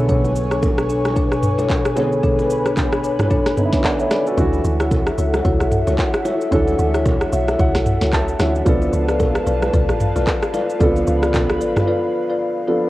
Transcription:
Already playing: analog synth bass B1, grand piano D3 B3 C#4 A4, analog synth pad B4 C#5 G#5 C#6
0.09 marimba D4 A4 C#5, kick, low conga, shaker
0.24 low bongo, shaker
0.36 shaker
0.51 marimba D4 A4 C#5, cross-stick, shaker
0.63 kick, high bongo, low conga, shaker
0.78 cross-stick, shaker
0.89 marimba D4 A4 C#5, shaker
1.05 cross-stick, low bongo, shaker
1.16 marimba D4 A4 C#5, kick, low conga, shaker
1.32 cross-stick, shaker
1.43 mid tom, shaker
1.58 marimba D4 A4 C#5, low bongo, shaker
1.70 kick, clap, high bongo, shaker
1.85 cross-stick, shaker
1.96 grand piano D3 B3 C#4 G#4, marimba D4 A4 C#5, analog synth pad B5, low bongo, shaker
2.12 shaker
2.23 marimba D4 A4 C#5, kick, low conga, shaker
2.39 low bongo, shaker
2.50 shaker
2.65 marimba D4 A4 C#5, cross-stick, shaker
2.77 kick, clap, high bongo, low conga, shaker
2.92 cross-stick, shaker
3.03 marimba D4 A4 C#5, shaker
3.19 cross-stick, mid tom, low bongo, shaker
3.30 marimba D4 A4 C#5, kick, low conga, shaker
3.46 cross-stick, snare, shaker
3.57 grand piano D3 B3 C#4 D#4, mid tom, shaker
3.65 grand piano E4
3.73 marimba D4 A4 C#5, kick, snare, low bongo, shaker
3.84 grand piano D5 F#5, kick, clap, high bongo, shaker
4.00 grand piano C#5 E5, shaker
4.11 marimba D4 A4 C#5, grand piano B4 D5, cross-stick, snare, low bongo, shaker
4.27 grand piano F#4 A4, shaker
4.37 log drum bass D2, grand piano E3 C#4 D4 F#4, marimba E4 F#4 C#5, analog synth pad A4 E5 F#5, kick, low conga, shaker
4.53 low bongo, shaker
4.64 log drum bass D2, shaker
4.80 marimba E4 F#4 C#5, cross-stick, shaker
4.91 kick, high bongo, low conga, shaker
5.07 cross-stick, shaker
5.18 log drum bass C#2, marimba E4 F#4 C#5, shaker
5.34 cross-stick, low bongo, shaker
5.45 log drum bass D2, marimba E4 F#4 C#5, kick, low conga, shaker
5.60 log drum bass B1, cross-stick, shaker
5.72 mid tom, shaker
5.87 log drum bass C#2, marimba E4 F#4 C#5, low bongo, shaker
5.98 kick, clap, high bongo, shaker
6.14 cross-stick, shaker
6.25 marimba E4 F#4 C#5, low bongo, shaker
6.41 shaker
6.51 log drum bass D2, grand piano E3 C#4 D4 A4, marimba E4 F#4 C#5, kick, low conga, shaker
6.68 low bongo, shaker
6.79 log drum bass D2, shaker
6.94 marimba E4 F#4 C#5, cross-stick, shaker
7.05 kick, high bongo, low conga, shaker
7.21 cross-stick, shaker
7.32 log drum bass B1, marimba E4 F#4 C#5, grand piano E5, shaker
7.48 cross-stick, low bongo, shaker
7.59 log drum bass C#2, marimba E4 F#4 C#5, grand piano F#5, kick, low conga, shaker
7.75 log drum bass B1, cross-stick, snare, shaker
7.86 mid tom, shaker
8.01 log drum bass C#2, marimba E4 F#4 C#5, snare, low bongo, shaker
8.13 grand piano A5, kick, clap, high bongo, shaker
8.28 shaker
8.39 log drum bass D2, grand piano E3 C#4 D4 E4, marimba E4 F#4 C#5, cross-stick, snare, low bongo, shaker
8.55 shaker
8.65 log drum bass C#2, grand piano F3 B3 D4 A4, marimba F4 A4 B4 D5, analog synth pad B4 F5 A5, kick, low conga, shaker
8.82 low bongo, shaker
8.93 log drum bass C#2, shaker
9.08 marimba F4 A4 B4 D5, cross-stick, shaker
9.20 kick, high bongo, low conga, shaker
9.35 cross-stick, shaker
9.46 log drum bass B1, marimba F4 A4 B4 D5, shaker
9.62 cross-stick, low bongo, shaker
9.73 log drum bass C#2, marimba F4 A4 B4 D5, kick, low conga, shaker
9.89 log drum bass A1, cross-stick, shaker
10.00 mid tom, shaker
10.16 log drum bass B1, marimba F4 A4 B4 D5, low bongo, shaker
10.27 kick, clap, high bongo, shaker
10.42 cross-stick, shaker
10.53 marimba F4 A4 B4 D5, low bongo, shaker
10.70 shaker
10.80 log drum bass C#2, grand piano D3 B3 D4 A4, marimba F4 A4 B4 D5, analog synth pad B5, kick, low conga, shaker
10.86 grand piano F3
10.96 low bongo, shaker
11.07 log drum bass C#2, shaker
11.23 marimba F4 A4 B4 D5, cross-stick, shaker
11.34 kick, clap, high bongo, low conga, shaker
11.49 cross-stick, shaker
11.61 log drum bass A1, marimba F4 A4 B4 D5, shaker
11.76 cross-stick, mid tom, low bongo, shaker
11.87 marimba F4 A4 B4 D5
12.30 marimba F4 A4 B4 D5
12.68 grand piano F3 B3 D4 A4, marimba F4 A4 B4 D5

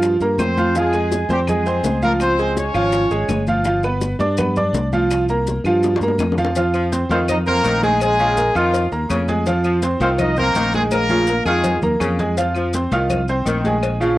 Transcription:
Already playing: fingered electric bass G2, upright piano F3 F4 F5
0.03 high bongo, high conga, maracas
0.20 fingered electric bass G2, upright piano A#3 A#4 A#5, high conga, maracas
0.38 fingered electric bass F2, horn section C4 C5, high bongo, low bongo, high conga, claves, maracas
0.57 upright piano F3 F4 F5, high bongo, high conga, maracas
0.75 upright piano F3 F4 F5, horn section G#3 G#4, high bongo, maracas
0.93 upright piano G#3 G#4 G#5, high bongo, high conga, claves, maracas
1.12 high bongo, high conga, maracas
1.29 fingered electric bass F2, horn section G3 G4, upright piano C4 C5 C6, high bongo, high conga, maracas
1.47 upright piano G#3 G#4 G#5, horn section G#3 G#4, high bongo, high conga, low conga, claves, maracas
1.66 upright piano C4 C5 C6, maracas
1.83 fingered electric bass C#2, high bongo, low bongo, high conga, maracas
2.02 upright piano F3 F4 F5, horn section A#3 A#4, high bongo, high conga, maracas
2.20 horn section C4 C5, high bongo, high conga, claves, maracas
2.38 upright piano G#3 G#4 G#5, high bongo, high conga, maracas
2.57 horn section C#4 C#5, high bongo, high conga, maracas
2.74 fingered electric bass G#1, upright piano F3 F4 F5, high bongo, high conga, claves, maracas
2.92 high bongo, high conga, maracas
3.10 fingered electric bass G#1, upright piano G#3 G#4 G#5, high conga, maracas
3.28 fingered electric bass G1, high bongo, low bongo, high conga, claves, maracas
3.47 upright piano F3 F4 F5, high bongo, high conga, maracas
3.64 upright piano F3 F4 F5, high bongo, high conga, maracas
3.83 upright piano B3 B4 B5, high bongo, high conga, claves, maracas
4.01 high bongo, high conga, maracas
4.19 fingered electric bass G2, upright piano D4 D5 D6, high bongo, high conga, maracas
4.37 upright piano B3 B4 B5, high bongo, high conga, low conga, claves, maracas
4.56 upright piano D4 D5 D6, high conga, low conga, maracas
4.73 fingered electric bass C2, high bongo, low bongo, high conga, maracas
4.92 upright piano F3 F4 F5, high bongo, high conga, maracas
5.10 high bongo, claves, maracas
5.29 upright piano A#3 A#4 A#5, high bongo, high conga, maracas
5.47 high bongo, high conga, maracas
5.64 fingered electric bass G2, upright piano F3 F4 F5, high bongo, high conga, claves, maracas
5.83 high bongo, high conga, maracas
5.96 fingered electric bass G2, high bongo
6.01 upright piano A#3 A#4 A#5, high conga, maracas
6.08 high bongo
6.18 fingered electric bass F2, low bongo, high conga, claves, maracas
6.32 low bongo
6.38 upright piano F3 F4 F5, low conga, maracas
6.45 low bongo
6.55 upright piano F3 F4 F5, cowbell, high conga, maracas
6.74 saxophone section F3, high conga, claves, maracas
6.92 upright piano C4 C5 C6, cowbell, high conga, maracas
7.09 fingered electric bass F2, saxophone section D#3, horn section C4 C5, upright piano F4 F5 F6, cowbell, high conga, maracas
7.28 horn section D#4 D#5, cowbell, high conga, low conga, claves, maracas
7.46 horn section A#3 A#4, upright piano C4 C5 C6, high conga, low conga, maracas
7.64 fingered electric bass A#1, saxophone section D#3, cowbell, high conga, maracas
7.83 upright piano G#3 G#4 G#5, horn section G#3 G#4, cowbell, high conga, maracas
8.00 horn section G#3 G#4, cowbell, high conga, claves, maracas
8.19 saxophone section C#3, upright piano F3 F4 F5, high conga, maracas
8.37 upright piano A#3 A#4 A#5, cowbell, high conga, maracas
8.55 fingered electric bass F2, saxophone section D#3, horn section F3 F4, upright piano F4 F5 F6, high conga, claves, maracas
8.74 cowbell, high conga, maracas
8.92 fingered electric bass D#2, upright piano A#3 A#4 A#5, high conga, maracas
9.10 fingered electric bass F2, saxophone section C#3, cowbell, high conga, claves, maracas
9.28 upright piano G#3 G#4 G#5, cowbell, high conga, maracas
9.46 upright piano F3 F4 F5, cowbell, maracas
9.64 saxophone section F3, high conga, claves, maracas
9.82 upright piano C4 C5 C6, cowbell, high conga, maracas
10.00 fingered electric bass C2, saxophone section D#3, horn section C4 C5, upright piano F4 F5 F6, cowbell, high conga, maracas
10.19 horn section D#4 D#5, cowbell, high conga, low conga, claves, maracas
10.37 horn section A#3 A#4, upright piano C4 C5 C6, high conga, low conga, maracas
10.54 fingered electric bass A#1, saxophone section D#3, cowbell, high conga, maracas
10.73 upright piano G#3 G#4 G#5, horn section G#3 G#4, cowbell, high conga, maracas
10.91 horn section A#3 A#4, cowbell, high conga, claves, maracas
11.09 saxophone section C#3, upright piano F3 F4 F5, high conga, maracas
11.27 upright piano A#3 A#4 A#5, cowbell, maracas
11.45 fingered electric bass F2, saxophone section D#3, horn section G#3 G#4, upright piano F4 F5 F6, claves, maracas
11.64 cowbell, low conga, maracas
11.82 fingered electric bass D#2, upright piano A#3 A#4 A#5, low conga, maracas
12.00 fingered electric bass F2, saxophone section C#3, cowbell, low conga, claves, maracas
12.19 upright piano G#3 G#4 G#5, cowbell, low conga, maracas
12.37 upright piano F3 F4 F5, cowbell, maracas
12.54 saxophone section F3, high conga, claves, maracas
12.73 upright piano C4 C5 C6, cowbell, high conga, maracas
12.91 fingered electric bass C2, saxophone section D#3, upright piano F4 F5 F6, cowbell, high conga, maracas
13.10 cowbell, high conga, low conga, claves, maracas
13.28 upright piano C4 C5 C6, maracas
13.45 fingered electric bass A#1, saxophone section D#3, cowbell, high conga, maracas
13.64 upright piano G#3 G#4 G#5, cowbell, high conga, maracas
13.83 cowbell, high conga, claves, maracas
14.00 saxophone section C#3, upright piano F3 F4 F5, high conga, maracas

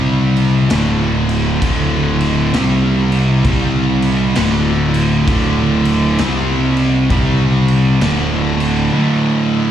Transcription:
Already playing: picked electric bass C2, distorted electric guitar C3 G3 C4
0.37 crash
0.69 picked electric bass D1, distorted electric guitar D2 A2 D3, snare, crash
1.29 crash
1.61 picked electric bass D1, distorted electric guitar D2 A2 D3, kick, crash
2.20 crash
2.53 picked electric bass C2, distorted electric guitar C3 G3 C4, snare, crash
3.12 crash
3.44 picked electric bass C2, distorted electric guitar C3 G3 C4, kick, crash
4.02 crash
4.35 picked electric bass D1, distorted electric guitar D2 A2 D3, snare, crash
4.94 crash
5.27 picked electric bass D1, distorted electric guitar D2 A2 D3, kick, crash
5.85 crash
6.18 picked electric bass C2, distorted electric guitar C3 G3 C4, snare, crash
6.77 crash
7.10 picked electric bass C2, distorted electric guitar C3 G3 C4, kick, crash
7.68 crash
8.01 picked electric bass D1, distorted electric guitar D2 A2 D3, snare, crash
8.60 crash
8.93 distorted electric guitar D2 A2 D3

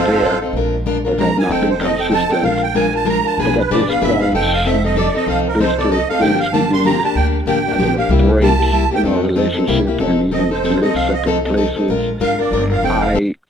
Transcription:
Already playing: upright bass G1, accordion F4 A4 C5 F5
0.11 steel-string acoustic guitar C4 D#4 A4
0.22 upright bass A1, steel-string acoustic guitar F3 C4 D#4 A4
0.42 steel-string acoustic guitar C4 D#4 A4
0.53 upright bass A#1, steel-string acoustic guitar F3 G#3 D4 F4 A#4
0.86 steel-string acoustic guitar F3 G#3 D4 F4 A#4
1.05 steel-string acoustic guitar D4 F4 A#4
1.18 steel-string acoustic guitar F3 G#3 D4 F4 A#4, accordion A#5
1.36 steel-string acoustic guitar D4 F4 A#4, accordion G#5
1.48 upright bass F1, steel-string acoustic guitar F3 C4 D#4 A4, accordion G5
1.70 accordion C5
1.80 steel-string acoustic guitar F3 C4 D#4 A4, accordion D#5
1.99 steel-string acoustic guitar C4 D#4 A4, accordion G5
2.11 steel-string acoustic guitar F3 C4 D#4 A4, accordion A5
2.29 steel-string acoustic guitar C4 D#4 A4, accordion G5
2.42 upright bass A#1, steel-string acoustic guitar F3 G#3 D4 F4 A#4, accordion F5
2.63 accordion G5
2.75 steel-string acoustic guitar F3 G#3 D4 F4 A#4, accordion G#5
2.93 steel-string acoustic guitar D4 F4 A#4, accordion A5
3.05 steel-string acoustic guitar F3 G#3 D4 F4 A#4
3.09 accordion A#5
3.24 steel-string acoustic guitar D4 F4 A#4, accordion A5
3.38 upright bass B1, steel-string acoustic guitar B2 F3 B3 D4 G#4 B4, accordion G#5
3.59 accordion B4
3.69 upright bass G#1, steel-string acoustic guitar B2 F3 B3 D4 G#4 B4, accordion D5
3.89 steel-string acoustic guitar B3 D4 G#4 B4, accordion F5
4.01 upright bass G1, steel-string acoustic guitar B2 F3 B3 D4 G#4 B4, accordion E5
4.20 steel-string acoustic guitar B3 D4 G#4 B4, accordion F5
4.32 upright bass F1, steel-string acoustic guitar F3 C4 D#4 A4, accordion G5
4.53 accordion F5
4.66 steel-string acoustic guitar F3 C4 D#4 A4, accordion E5
4.84 steel-string acoustic guitar C4 D#4 A4, accordion D#5
4.96 steel-string acoustic guitar F3 C4 D#4 A4, accordion D5
5.14 steel-string acoustic guitar C4 D#4 A4, accordion D#5
5.27 upright bass C2, steel-string acoustic guitar F3 C4 D#4 A4, accordion F5
5.48 accordion A#4
5.60 steel-string acoustic guitar F3 C4 D#4 A4, accordion C5
5.78 steel-string acoustic guitar C4 D#4 A4, accordion D5
5.91 steel-string acoustic guitar F3 C4 D#4 A4, accordion D#5
6.09 steel-string acoustic guitar C4 D#4 A4, accordion F5
6.20 upright bass G1, steel-string acoustic guitar D3 F3 A#3 D4 G4, accordion G5
6.40 accordion F5
6.53 steel-string acoustic guitar D3 F3 A#3 D4 G4, accordion A5
6.72 steel-string acoustic guitar A#3 D4 G4, accordion C6
6.84 steel-string acoustic guitar D3 F3 A#3 D4 G4, accordion A#5
7.04 steel-string acoustic guitar A#3 D4 G4, accordion A5
7.15 upright bass D2, steel-string acoustic guitar D3 F3 A#3 D4 G4, accordion G5
7.46 upright bass A1, steel-string acoustic guitar D3 F3 A#3 D4 G4, accordion G5
7.67 steel-string acoustic guitar A#3 D4 G4
7.77 upright bass A#1, steel-string acoustic guitar D3 F3 A#3 D4 G4
7.97 steel-string acoustic guitar A#3 D4 G4, accordion F5
8.09 upright bass C2, steel-string acoustic guitar C3 G3 A#3 E4 G4
8.41 steel-string acoustic guitar C3 G3 A#3 E4 G4, accordion A5
8.59 steel-string acoustic guitar A#3 E4 G4
8.71 steel-string acoustic guitar C3 G3 A#3 E4 G4
8.91 steel-string acoustic guitar A#3 E4 G4, accordion G5
9.03 upright bass F2, steel-string acoustic guitar F3 C4 D#4 A4
9.36 steel-string acoustic guitar F3 C4 D#4 A4
9.54 steel-string acoustic guitar C4 D#4 A4
9.67 upright bass C2, steel-string acoustic guitar C3 G3 A#3 E4 G4
9.87 steel-string acoustic guitar A#3 E4 G4
9.99 upright bass F1, steel-string acoustic guitar F3 C4 D#4 A4
10.31 steel-string acoustic guitar F3 C4 D#4 A4, accordion D#5
10.51 steel-string acoustic guitar C4 D#4 A4, accordion C5
10.63 steel-string acoustic guitar F3 C4 D#4 A4
10.82 steel-string acoustic guitar C4 D#4 A4, accordion D#5
10.94 upright bass C2, steel-string acoustic guitar F3 C4 D#4 A4, accordion F5
11.14 accordion D#5
11.26 steel-string acoustic guitar F3 C4 D#4 A4
11.45 steel-string acoustic guitar C4 D#4 A4
11.57 steel-string acoustic guitar F3 C4 D#4 A4
11.76 steel-string acoustic guitar C4 D#4 A4
11.88 upright bass A#1, steel-string acoustic guitar F3 G#3 D4 F4 A#4
12.20 upright bass G#1, steel-string acoustic guitar F3 G#3 D4 F4 A#4, accordion F5
12.39 steel-string acoustic guitar D4 F4 A#4, accordion D5
12.51 upright bass G1, steel-string acoustic guitar F3 G#3 D4 F4 A#4
12.70 steel-string acoustic guitar D4 F4 A#4, accordion F5
12.82 upright bass F1, steel-string acoustic guitar F3 C4 D#4 A4, accordion G5
13.01 accordion F5
13.14 steel-string acoustic guitar F3 C4 D#4 A4

